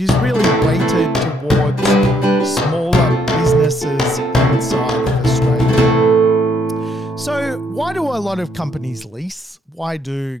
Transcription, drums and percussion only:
0.09 cajon bass
0.44 cajon slap
0.62 cajon bass
1.15 cajon slap
1.50 cajon bass
1.85 cajon slap
2.03 cajon bass
2.57 cajon slap
2.75 cajon slap
2.93 cajon bass
3.11 cajon slap
3.28 cajon slap
3.46 cajon bass
4.00 cajon slap
4.35 cajon bass
4.53 cajon slap
4.71 cajon slap
4.89 cajon slap
5.07 cajon bass
5.25 cajon bass
5.42 cajon bass
5.60 cajon bass
5.78 cajon bass

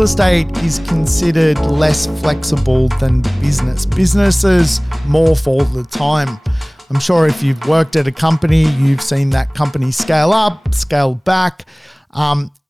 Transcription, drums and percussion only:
0.06 darbuka tek
0.21 kick, closed hi-hat, darbuka tek
0.39 darbuka tek
0.54 snare, closed hi-hat, darbuka tek
0.73 snare, darbuka tek
0.88 closed hi-hat, darbuka tek
1.07 kick, darbuka tek
1.22 closed hi-hat, darbuka tek
1.41 closed hi-hat, darbuka tek
1.56 closed hi-hat, darbuka tek
1.74 snare, darbuka tek
1.89 snare, closed hi-hat, darbuka tek
2.08 darbuka tek
2.23 snare, closed hi-hat, darbuka tek
2.42 darbuka tek
2.56 closed hi-hat, darbuka tek
2.75 darbuka tek
2.90 closed hi-hat, darbuka tek
3.09 kick, darbuka tek
3.24 snare, closed hi-hat, darbuka tek
3.43 snare, darbuka tek
3.58 closed hi-hat, darbuka tek
3.77 closed hi-hat, darbuka tek
3.92 kick, closed hi-hat, darbuka tek
4.11 darbuka tek
4.26 closed hi-hat, darbuka tek
4.44 darbuka tek
4.59 snare, closed hi-hat, darbuka tek
4.77 darbuka tek
4.91 snare, closed hi-hat, darbuka tek
5.11 darbuka tek
5.26 kick, closed hi-hat, darbuka tek
5.45 darbuka tek
5.59 kick, closed hi-hat, darbuka tek
5.78 darbuka tek
5.93 snare, closed hi-hat, darbuka tek
6.12 snare, darbuka tek
6.27 closed hi-hat, darbuka tek
6.46 kick, darbuka tek
6.61 closed hi-hat, darbuka tek
6.79 closed hi-hat, darbuka tek
6.95 closed hi-hat, darbuka tek
7.14 snare, darbuka tek
7.29 snare, closed hi-hat, darbuka tek
7.48 darbuka tek
7.61 snare, closed hi-hat, darbuka tek
7.80 darbuka tek
7.97 closed hi-hat, darbuka tek
8.15 darbuka tek
8.30 closed hi-hat, darbuka tek
8.48 kick, darbuka tek
8.64 snare, closed hi-hat, darbuka tek
8.82 snare, darbuka tek
8.98 closed hi-hat, darbuka tek
9.16 closed hi-hat, darbuka tek
9.31 kick, closed hi-hat, darbuka tek
9.50 darbuka tek
9.65 closed hi-hat, darbuka tek
9.83 darbuka tek
9.98 snare, closed hi-hat, darbuka tek
10.16 darbuka tek
10.32 snare, closed hi-hat, darbuka tek
10.50 darbuka tek
10.66 kick

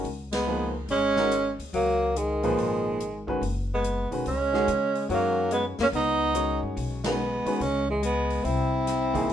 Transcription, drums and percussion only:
0.05 open hi-hat
0.33 snare, ride
0.89 open hi-hat
1.17 snare
1.31 closed hi-hat
1.60 open hi-hat
1.74 open hi-hat
2.16 closed hi-hat
2.43 open hi-hat
2.59 open hi-hat
3.01 closed hi-hat
3.28 kick
3.43 open hi-hat
3.84 closed hi-hat
4.12 open hi-hat
4.26 open hi-hat
4.54 snare
4.68 closed hi-hat
4.95 open hi-hat
5.10 open hi-hat
5.51 closed hi-hat
5.79 snare, open hi-hat
5.93 open hi-hat
6.35 closed hi-hat
6.77 open hi-hat
7.04 snare, ride
7.46 open hi-hat
7.61 open hi-hat
8.03 closed hi-hat
8.30 open hi-hat
8.45 open hi-hat
8.87 snare, closed hi-hat
9.15 kick, open hi-hat

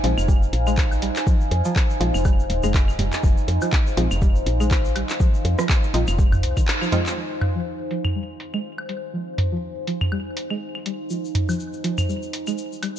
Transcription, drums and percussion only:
0.04 open hi-hat
0.18 claves, shaker
0.28 kick, shaker
0.43 shaker
0.53 open hi-hat
0.67 claves, shaker
0.77 kick, clap, shaker
0.91 high woodblock, shaker
1.02 open hi-hat
1.16 clap, shaker
1.27 kick, shaker
1.41 shaker
1.51 open hi-hat
1.65 shaker
1.76 kick, clap, shaker
1.90 shaker
2.01 open hi-hat
2.14 claves, shaker
2.25 kick, high woodblock, shaker
2.40 shaker
2.50 open hi-hat
2.63 claves, shaker
2.74 kick, clap, shaker
2.88 claves, shaker
2.99 mid tom, open hi-hat
3.13 clap, shaker
3.23 kick, shaker
3.37 shaker
3.48 open hi-hat
3.62 high woodblock, shaker
3.73 kick, clap, shaker
3.87 shaker
3.97 open hi-hat
4.11 claves, shaker
4.22 kick, shaker
4.35 shaker
4.46 open hi-hat
4.60 claves, shaker
4.71 kick, clap, shaker
4.85 shaker
4.96 open hi-hat, high woodblock
5.09 clap, shaker
5.20 kick, shaker
5.34 shaker
5.45 open hi-hat
5.59 cross-stick, shaker
5.69 kick, clap, shaker
5.83 shaker
5.94 open hi-hat
6.08 open hi-hat, claves, shaker
6.19 kick, shaker
6.32 mid tom, high woodblock, shaker
6.43 open hi-hat
6.57 kick, open hi-hat, claves, shaker
6.68 clap, shaker
6.82 claves, shaker
6.92 mid tom, open hi-hat
7.06 clap, shaker
7.41 mid tom, open hi-hat, high woodblock
7.91 open hi-hat
8.05 mid tom, claves
8.40 open hi-hat
8.54 claves
8.78 high woodblock
8.89 open hi-hat
9.38 mid tom, open hi-hat
9.87 open hi-hat
10.01 mid tom, claves
10.12 high woodblock
10.37 open hi-hat
10.50 claves
10.75 claves
10.86 open hi-hat
11.10 shaker
11.25 shaker
11.35 mid tom, open hi-hat
11.49 high woodblock, shaker
11.59 shaker
11.73 shaker
11.84 open hi-hat
11.98 mid tom, claves, shaker
12.09 shaker
12.22 shaker
12.33 open hi-hat
12.47 claves, shaker
12.58 shaker
12.72 shaker
12.83 open hi-hat, high woodblock

